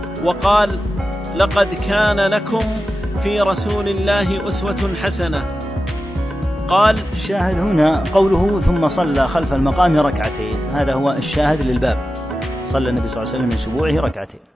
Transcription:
Already playing: A1 E3 F#3 A3 C#4 F#4 G#4 A4 E5, impact
0.03 cross-stick, shaker
0.14 F#1 F#3 C#4 G#4 A4 D#5, open hi-hat, shaker
0.25 E5
0.30 B3, cross-stick, shaker
0.43 F#1 A3, kick, clap, shaker
0.58 shaker
0.70 A1, cross-stick, open hi-hat, shaker
0.85 F#1, shaker
0.96 G#1 D#3 G#3 B3 C#4 F#4 G#4 B4 D#5 F#5, kick, shaker
1.12 shaker
1.23 G#3 G#4 B4 D#5 G#5, open hi-hat, shaker
1.39 B1 D#4, shaker
1.51 F#4, kick, clap, shaker
1.67 shaker
1.78 G#1 G#3 G#4 B4 D#5 F#5, open hi-hat, shaker
1.88 G#5
1.95 C#4, shaker
2.06 C#4, kick, shaker
2.22 shaker
2.34 cross-stick, open hi-hat, shaker
2.48 B3, snare, shaker
2.61 G#1 G#3, kick, clap, shaker
2.76 snare, shaker
2.88 F#1, cross-stick, snare, open hi-hat, shaker
3.03 G#1, cross-stick, shaker
3.14 B1 C#3 A3 B3 C#4 E4 F#4 A4 C#5 E5, kick, shaker
3.30 shaker
3.42 open hi-hat, shaker
3.57 E2 B3 E4 F#4 A4 C#5 F#5, cross-stick, shaker
3.70 F#4, kick, clap, shaker
3.85 shaker
3.97 C#2, open hi-hat, shaker
4.13 C#4, cross-stick, shaker
4.24 C#4, kick, shaker
4.40 cross-stick, shaker
4.51 B1 B3 F#4 A4 C#5 F#5, open hi-hat, shaker
4.67 B3, cross-stick, shaker
4.79 B1 A3, kick, clap, shaker
4.95 shaker
5.06 C#2, cross-stick, open hi-hat, shaker
5.21 B1, shaker
5.32 C#2 C#3 F3 C#4 D#4 F4 B4 D#5, kick, shaker
5.49 shaker
5.60 C#3 C#4 F4 B4 D#5, open hi-hat, shaker
5.76 C#2, shaker
5.88 F4, kick, clap, shaker
6.03 shaker
6.14 B1 C#3 C#4 F4 B4 C#5, kick, open hi-hat, shaker
6.31 C#4, cross-stick, shaker
6.42 B1 C#4, kick, shaker
6.58 G#1, shaker
6.70 cross-stick, open hi-hat, shaker
6.85 B1 B3, snare, shaker
6.97 C#2, kick, clap, shaker
7.12 B1, snare, shaker
7.24 cross-stick, snare, open hi-hat, shaker
7.40 C#2, cross-stick, shaker
7.51 F#1 E3 F#3 A3 C#4 F#4 G#4 A4 E5, kick, shaker
7.67 shaker
7.79 open hi-hat, shaker
7.93 B1 F#3 E4 F#4 G#4 A4 D#5, cross-stick, shaker
8.06 F#4, kick, clap, shaker
8.21 shaker
8.34 A1, open hi-hat, shaker
8.49 C#4, cross-stick, shaker
8.61 C#4, kick, shaker
8.76 cross-stick, shaker
8.87 F#1 F#3 F#4 G#4 A4 E5, open hi-hat, shaker
9.03 B3, cross-stick, shaker
9.15 F#1 A3, kick, clap, shaker
9.31 shaker
9.43 A1, cross-stick, open hi-hat, shaker
9.58 F#1, shaker
9.69 G#1 D#3 G#3 B3 C#4 G#4 B4 D#5 F#5, kick, shaker
9.85 shaker
9.96 G#3 G#4 B4 D#5 G#5, open hi-hat, shaker
10.12 B1 D#4, shaker
10.24 F#4, kick, clap, shaker
10.40 shaker
10.51 G#1 G#3 G#4 B4 D#5 F#5, open hi-hat, shaker
10.68 C#4, shaker
10.79 C#4, kick, shaker
10.95 shaker
11.06 cross-stick, open hi-hat, shaker
11.21 B3, snare, shaker
11.34 G#1 G#3, kick, clap, shaker
11.49 snare, shaker
11.61 F#1, cross-stick, snare, open hi-hat, shaker
11.76 G#1, cross-stick, shaker
11.87 B1 C#3 A3 B3 C#4 E4 F#4 A4 C#5 E5, kick, shaker
12.03 shaker
12.15 open hi-hat, shaker
12.29 E2 B3 E4 F#4 A4 C#5 E5, cross-stick, shaker
12.43 F#4, kick, clap, shaker
12.58 shaker
12.70 C#2, open hi-hat, shaker
12.85 C#4, cross-stick, shaker
12.97 C#4, kick, shaker
13.13 cross-stick, shaker
13.23 B1 B3 F#4 A4 C#5 F#5, open hi-hat, shaker
13.39 B3, cross-stick, shaker
13.52 B1 A3, kick, clap, shaker
13.67 shaker
13.79 C#2, cross-stick, open hi-hat, shaker
13.94 B1, shaker
14.05 C#2 C#3 C#4 D#4 F4 B4 D#5, shaker

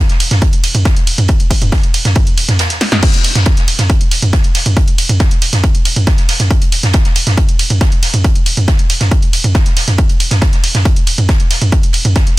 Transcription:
0.09 snare, closed hi-hat
0.20 closed hi-hat, open hi-hat, ride
0.31 snare, closed hi-hat, mid tom
0.42 kick, closed hi-hat, ride
0.53 closed hi-hat
0.64 closed hi-hat, open hi-hat, ride
0.75 closed hi-hat, mid tom
0.85 kick, snare, closed hi-hat, ride
0.96 closed hi-hat
1.07 open hi-hat, ride
1.18 closed hi-hat, mid tom
1.28 kick, closed hi-hat, ride
1.40 closed hi-hat
1.51 kick, closed hi-hat, open hi-hat, ride
1.62 closed hi-hat, mid tom
1.72 kick, snare, closed hi-hat, open hi-hat, ride
1.83 closed hi-hat
1.94 closed hi-hat, open hi-hat, ride
2.05 snare, closed hi-hat, mid tom
2.15 kick, closed hi-hat, mid tom, ride
2.27 closed hi-hat
2.38 closed hi-hat, open hi-hat, ride
2.49 snare, closed hi-hat, mid tom
2.59 snare, closed hi-hat, ride
2.70 snare, closed hi-hat
2.81 snare, closed hi-hat, open hi-hat, ride
2.92 snare, closed hi-hat, mid tom
3.03 kick, closed hi-hat, crash, ride
3.14 closed hi-hat
3.24 closed hi-hat, open hi-hat, ride
3.35 snare, closed hi-hat, mid tom
3.46 kick, snare, closed hi-hat, ride
3.57 snare, closed hi-hat
3.68 closed hi-hat, open hi-hat, ride
3.79 snare, closed hi-hat, mid tom
3.90 kick, closed hi-hat, ride
4.01 closed hi-hat
4.11 closed hi-hat, open hi-hat, ride
4.22 closed hi-hat, mid tom
4.33 kick, snare, closed hi-hat, ride
4.44 closed hi-hat
4.55 snare, closed hi-hat, open hi-hat, ride
4.66 closed hi-hat, mid tom
4.77 kick, closed hi-hat, ride
4.88 closed hi-hat
4.98 closed hi-hat, open hi-hat, ride
5.09 closed hi-hat, mid tom
5.20 kick, snare, closed hi-hat, ride
5.31 closed hi-hat
5.42 closed hi-hat, open hi-hat, ride
5.53 snare, closed hi-hat, mid tom
5.64 kick, closed hi-hat, ride
5.75 closed hi-hat
5.85 closed hi-hat, open hi-hat, ride
5.96 closed hi-hat, mid tom
6.07 kick, snare, closed hi-hat, ride
6.18 snare, closed hi-hat
6.29 snare, closed hi-hat, open hi-hat, ride
6.40 snare, closed hi-hat, mid tom
6.51 kick, closed hi-hat, ride
6.62 closed hi-hat
6.72 closed hi-hat, open hi-hat, ride
6.83 snare, closed hi-hat, mid tom
6.93 kick, snare, closed hi-hat, ride
7.04 snare, closed hi-hat
7.16 closed hi-hat, open hi-hat, ride
7.27 snare, closed hi-hat, mid tom
7.37 kick, closed hi-hat, ride
7.49 closed hi-hat
7.59 closed hi-hat, open hi-hat, ride
7.70 closed hi-hat, mid tom
7.81 kick, snare, closed hi-hat, ride
7.92 closed hi-hat
8.03 snare, closed hi-hat, open hi-hat, ride
8.14 closed hi-hat, mid tom
8.24 kick, closed hi-hat, ride
8.35 closed hi-hat
8.46 closed hi-hat, open hi-hat, ride
8.57 closed hi-hat, mid tom
8.68 kick, snare, closed hi-hat, ride
8.79 closed hi-hat
8.90 closed hi-hat, open hi-hat, ride
9.00 snare, closed hi-hat, mid tom
9.11 kick, closed hi-hat, ride
9.22 closed hi-hat
9.33 closed hi-hat, open hi-hat, ride
9.44 closed hi-hat, mid tom
9.55 kick, snare, closed hi-hat, ride
9.66 snare, closed hi-hat
9.77 snare, closed hi-hat, open hi-hat, ride
9.87 snare, closed hi-hat, mid tom
9.98 kick, closed hi-hat, ride
10.09 closed hi-hat
10.20 closed hi-hat, open hi-hat, ride
10.31 snare, closed hi-hat, mid tom
10.42 kick, snare, closed hi-hat, ride
10.53 snare, closed hi-hat
10.64 closed hi-hat, open hi-hat, ride
10.75 snare, closed hi-hat, mid tom
10.85 kick, closed hi-hat, ride
10.96 closed hi-hat
11.07 closed hi-hat, open hi-hat, ride
11.18 closed hi-hat, mid tom
11.29 kick, snare, closed hi-hat, ride
11.40 closed hi-hat
11.51 snare, closed hi-hat, open hi-hat, ride
11.62 closed hi-hat, mid tom
11.72 kick, closed hi-hat, ride
11.83 closed hi-hat
11.93 closed hi-hat, open hi-hat, ride
12.05 closed hi-hat, mid tom
12.16 kick, snare, closed hi-hat, ride
12.27 closed hi-hat

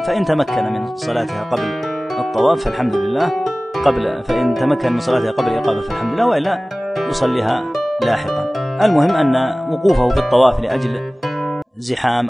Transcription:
Already playing: A2 E4
0.48 B2 F#4
1.02 D#3
1.29 E3
1.56 D#3 G4
1.83 A4
2.10 F#4
2.38 G4
2.66 F#3 A4
2.93 G4
3.20 F#4
3.46 A4
3.74 E3 G4
4.29 G3 E4
4.56 F#3
4.84 E3
5.10 G4
5.38 D3 F#4
5.64 G4
5.90 E3 A4
6.44 F#3
6.71 G3
6.96 E3 G4
7.23 A4
7.48 B4
7.75 D5
8.02 D3 C5
8.28 D5
8.55 C3 E5
8.82 F5
9.02 F5
9.09 E3 E5
9.89 C5
10.10 E5
10.16 B2 D5
10.70 C3
11.23 D3 B4

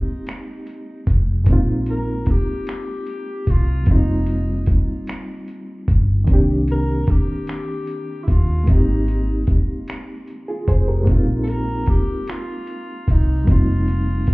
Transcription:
Already playing: G#3 A#3 C4 D#4 G4
0.27 finger snap, closed hi-hat
0.67 closed hi-hat
1.07 F1, kick, closed hi-hat
1.44 A#1 G#3 A#3, kick, closed hi-hat
1.48 C4 D#4
1.53 F4
1.86 closed hi-hat
1.90 A#4
2.26 muted fingered electric bass stroke, kick, closed hi-hat
2.31 G4
2.67 finger snap, closed hi-hat
3.07 closed hi-hat
3.47 C2 F4, kick, closed hi-hat
3.83 G3 A#3, kick, closed hi-hat
3.87 F1 C4 D#4
3.92 F4
4.26 closed hi-hat
4.66 kick, closed hi-hat
5.07 finger snap, closed hi-hat
5.48 closed hi-hat
5.88 G1, kick, closed hi-hat
6.24 D#3 A#3, kick, closed hi-hat
6.29 C2 C4 D4
6.33 G4
6.68 A#4, closed hi-hat
7.07 G4, muted fingered electric bass stroke, kick, closed hi-hat
7.47 finger snap, closed hi-hat
7.87 closed hi-hat
8.23 E4
8.28 D#2 F4, kick, closed hi-hat
8.64 G#3 A#3, kick, closed hi-hat
8.68 G#1 C4 D#4
8.73 G4
9.08 closed hi-hat
9.47 muted fingered electric bass stroke, kick, closed hi-hat
9.88 finger snap, closed hi-hat
10.28 closed hi-hat
10.48 F4 G#4
10.68 F1 G#4 C5, kick, closed hi-hat
10.88 G4 A#4
11.03 G#3 A#3, closed hi-hat
11.07 A#1 C4 D#4, kick
11.12 F4
11.44 A4, closed hi-hat
11.49 A#4
11.86 G4, muted fingered electric bass stroke, kick, closed hi-hat
12.27 F4, finger snap, closed hi-hat
12.67 closed hi-hat
13.08 C2 D#4, kick, closed hi-hat
13.44 G3 A#3, kick, closed hi-hat
13.48 F1 C4 D#4 F4
13.53 F4
13.88 closed hi-hat
14.27 muted fingered electric bass stroke, kick, closed hi-hat

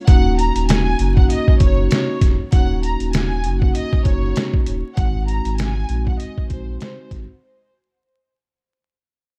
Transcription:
0.07 D#1 A#3 C#4 D#4 F#4 F#5, kick, closed hi-hat
0.39 A#5, closed hi-hat
0.56 D#1, closed hi-hat
0.68 G#5, snare, closed hi-hat
0.99 F#1 A#3 C#4 D#4 F#4, closed hi-hat
1.16 F#5, kick
1.30 D#5, closed hi-hat
1.48 kick
1.60 F#1 A#3 C#4 D#4 F#4 C#5, kick, closed hi-hat
1.91 C#5, snare, closed hi-hat
2.21 D#1, kick, snare, closed hi-hat
2.51 D#1 A#3 C#4 D#4 F#4 F#5, kick, closed hi-hat
2.83 A#5, closed hi-hat
3.00 D#1, closed hi-hat
3.12 G#5, snare, closed hi-hat
3.44 F#1 A#3 C#4 D#4 F#4, closed hi-hat
3.61 F#5, kick
3.75 D#5, closed hi-hat
3.93 kick
4.03 F#1 A#3 C#4 D#4 F#4 C#5, kick, closed hi-hat
4.36 snare, closed hi-hat
4.54 kick
4.66 D#1, closed hi-hat
4.96 G#1 G#3 C4 D#4 F#4 F#5, kick, closed hi-hat
5.28 A#5, closed hi-hat
5.45 G#1, closed hi-hat
5.57 G#5, snare, closed hi-hat
5.88 A#1 G#3 C4 D#4 F#4, closed hi-hat
6.07 F#5, kick
6.19 D#5, closed hi-hat
6.38 kick
6.49 A#1 G#3 C4 D#4 F#4 C5, kick, closed hi-hat
6.81 C5, snare, closed hi-hat
7.11 G#1, kick, snare, closed hi-hat

